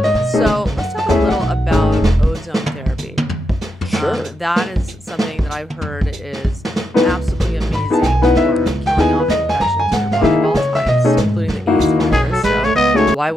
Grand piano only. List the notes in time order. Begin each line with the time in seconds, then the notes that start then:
0.04 D#5
0.34 A3 C#4 D#4 G#4
0.79 F#5
0.99 A5
1.08 A3 C#4 E4 G#4 E5
1.29 F#5
1.71 A3 C#4 D#4 G#4
6.94 B3 D#4 E4 B4
7.74 B5
7.90 B3 D#4 E4 G#4 A5
8.02 G5
8.06 G#5
8.22 B3 D#4 E4 B4 F#5
8.37 E5
8.87 G5
8.98 B3 D#4 E4 G#4 G#5
9.20 B4
9.30 D#5
9.49 G#5
9.61 A#5
9.79 G#5
9.93 F#5
10.13 F5
10.21 A#3 D#4 E4 G#4 E5
10.44 G#4
10.57 C#5
10.75 E5
10.89 D#5
11.04 A3 C#4 D#4 G#4
11.67 A#3 D#4 E4 F#4
12.94 A3 C#4 D#4 F#4 G#4